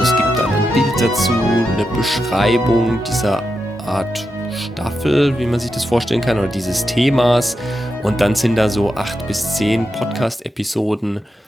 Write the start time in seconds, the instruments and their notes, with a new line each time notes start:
0.00 cello section B2, lute B2 B3 D#4 F#4, viola section F#4, violin section E5 E6, flute E6
0.12 viola section D#4
0.23 double bass section B1, cello section B2, lute B2, viola section F#4
0.35 viola section D#4, violin section D#5 D#6, flute D#6
0.46 double bass section G#1, lute G#2 G#3 B3 E4, cello section G#2, viola section G#4, violin section G#4 G#5, flute A#5
0.51 flute G#5
0.60 viola section E4
0.70 double bass section G#1, cello section G#2, lute G#2, viola section G#4, violin section A#4 A#5, flute A#5
0.83 viola section E4
0.94 double bass section F#1, cello section F#2, lute F#2 B3 D#4 F#4, viola section F#4, violin section B4 B5, flute B5 C#6
1.06 viola section D#4
1.17 double bass section F#1, cello section F#2, lute F#2, viola section F#4, violin section C#5 C#6, flute C#6
1.29 viola section D#4, violin section D#5 D#6, flute D#6
1.41 double bass section F#1, cello section F#2, lute F#2 C#4 E4 F#4, viola section F#4, violin section G#4 G#5, flute G#5
1.54 viola section E4
1.65 double bass section F#1, cello section F#2, lute F#2, viola section F#4, violin section A#4 A#5, flute A#5
1.78 viola section E4
1.89 double bass section B1, cello section B2, lute B2, viola section F#4, violin section A#4 A#5, flute C#6
1.95 flute A#5
2.01 viola section D#4
2.14 double bass section B1, cello section B2, lute B2, viola section F#4
2.25 viola section D#4
2.38 double bass section B1, lute B2 B3 D#4 F#4, cello section B2, viola section F#4, violin section B4 B5, flute B5
2.50 viola section D#4
2.62 double bass section B1, lute B2, cello section B2, viola section F#4
2.75 viola section D#4
2.86 double bass section B1, lute B2 B3 D#4 F#4, cello section B2, viola section F#4
2.99 viola section D#4
3.10 double bass section B1, lute B2, cello section B2, viola section F#4, flute F#5, violin section F#5
3.23 viola section D#4, violin section E5, flute E5
3.29 lute B3 D#4 G#4, violin section B4
3.34 double bass section G#1, lute G#2, cello section G#2, viola section D#4, violin section D#5, flute F#5
3.39 flute D#5
3.57 viola section D#4, violin section B4 C#5, flute C#5
3.81 double bass section G#1, lute G#2, cello section G#2, viola section D#4, violin section B4 D#5, flute D#5 F#5
4.05 viola section D#4, violin section B4
4.17 violin section E5, flute E5
4.28 double bass section G#1, lute G#2, cello section G#2, viola section D#4, violin section B4 D#5, flute D#5
4.51 viola section D#4, violin section B4 C#5, flute C#5
4.71 lute B3 E4 G#4
4.75 double bass section E1, lute E2, cello section E2, viola section E4, violin section G#4 B4, flute B4
4.98 viola section E4, violin section G#4
5.10 violin section D#5, flute D#5
5.21 double bass section E1, lute E2, cello section E2, viola section E4, violin section G#4 C#5, flute C#5
5.45 viola section E4, violin section G#4
5.57 violin section D#5, flute D#5
5.68 double bass section E1, lute E2, cello section E2, viola section E4, violin section G#4 E5, flute F#5
5.72 flute E5
5.91 viola section E4, violin section G#4 F#5, flute F#5
6.04 violin section E5, flute E5
6.11 lute A#3 E4 G#4, flute D#5, violin section D#5
6.15 double bass section A#1, lute A#2, cello section A#2, viola section E4, violin section G#4
6.37 viola section E4, violin section G#4 C#5, flute C#5
6.61 double bass section A#1, cello section A#2, lute A#2, viola section E4, violin section G#4 D#5, flute D#5
6.85 viola section E4, violin section G#4
6.96 violin section E5, flute E5
7.08 double bass section A#1, lute A#2, cello section A#2, viola section E4, violin section G#4 D#5, flute D#5
7.31 viola section E4, violin section G#4 C#5, flute D#5
7.37 flute C#5
7.52 double bass section B1, cello section B2, lute G#3 D#4 G#4, viola section D#4, violin section G#4 B4
7.56 lute B2, flute B4
7.79 viola section D#4, violin section G#4
7.90 violin section D#5, flute D#5
8.02 double bass section B1, cello section B2, lute B2, viola section D#4, violin section G#4 B4, flute B4
8.25 viola section D#4, violin section G#4
8.37 violin section C#5, flute C#5
8.49 double bass section B1, cello section B2, lute B2, viola section D#4, violin section G#4 D#5, flute D#5
8.72 viola section D#4, violin section G#4
8.91 lute C#4 E4 B4
8.95 double bass section E1, lute E2, cello section E2, viola section C#4, violin section B4 E5, flute E5
9.19 flute D#5, violin section D#5
9.42 double bass section F#1, cello section F#2, lute F#2, viola section C#4, violin section B4 E5, flute E5
9.78 flute F#5, violin section F#5
9.89 double bass section G#1, cello section G#2, lute G#2, viola section C#4, violin section B4 E5, flute E5 F#5
10.13 violin section D#5, flute F#5
10.18 flute D#5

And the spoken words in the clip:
es gibt dann ein Bild dazu, eine Beschreibung dieser Art Staffel, wie man sich das vorstellen kann, oder dieses Themas. Und dann sind da so acht bis zehn Podcast-Episoden